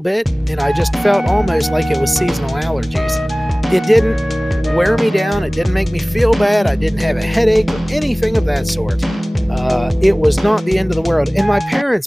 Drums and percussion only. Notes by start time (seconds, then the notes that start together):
0.26 kick, closed hi-hat
0.47 closed hi-hat
0.60 closed hi-hat
0.80 kick, closed hi-hat
0.93 snare, closed hi-hat
1.14 closed hi-hat
1.26 kick, closed hi-hat
1.48 closed hi-hat
1.60 closed hi-hat
1.82 closed hi-hat
1.94 closed hi-hat
2.16 closed hi-hat
2.28 snare, closed hi-hat
2.49 closed hi-hat
2.62 closed hi-hat
2.83 closed hi-hat
2.95 kick, closed hi-hat
3.16 closed hi-hat
3.29 closed hi-hat
3.49 kick, closed hi-hat
3.63 snare, closed hi-hat
3.84 closed hi-hat
3.96 kick, closed hi-hat
4.18 closed hi-hat
4.31 closed hi-hat
4.51 kick, closed hi-hat
4.64 closed hi-hat
4.86 closed hi-hat
4.98 snare, closed hi-hat
5.18 closed hi-hat
5.32 closed hi-hat
5.53 closed hi-hat
5.65 kick, closed hi-hat
5.86 closed hi-hat
5.99 closed hi-hat
6.19 kick, closed hi-hat
6.33 snare, closed hi-hat
6.53 closed hi-hat
6.66 kick, closed hi-hat
6.88 closed hi-hat
7.00 closed hi-hat
7.21 closed hi-hat
7.34 closed hi-hat
7.55 closed hi-hat
7.68 snare, closed hi-hat
7.88 closed hi-hat
8.01 closed hi-hat
8.23 closed hi-hat
8.35 kick, closed hi-hat
8.56 closed hi-hat
8.69 closed hi-hat
8.89 kick, closed hi-hat
9.02 snare, closed hi-hat
9.23 closed hi-hat
9.35 kick, closed hi-hat
9.57 closed hi-hat
9.70 closed hi-hat
9.90 kick, closed hi-hat
10.04 closed hi-hat
10.24 kick, closed hi-hat
10.38 snare, closed hi-hat
10.58 closed hi-hat
10.71 closed hi-hat
10.92 closed hi-hat
11.05 closed hi-hat
11.26 closed hi-hat
11.39 closed hi-hat
11.60 closed hi-hat
11.72 snare, closed hi-hat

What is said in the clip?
bit and I just felt almost like it was seasonal allergies. It didn't wear me down. It didn't make me feel bad. I didn't have a headache or anything of that sort. Uh, it was not the end of the world. And my parents